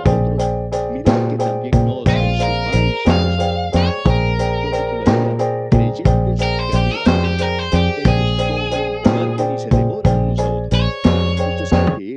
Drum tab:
HH |x-x-x-x-x-x-x-x-x-x-x-x-|x-x-x-x-x-x-x-x-x-x-x-x-|x-x-x-x-x-x-x-x-x-x-x---|
SD |------o-----o-----o---o-|------o-----------o-----|------o-----------o---o-|
FT |------------------------|------------------------|-----------------------o|
BD |o---------o-o-----------|o---------o-o-----------|o---------o-o-----------|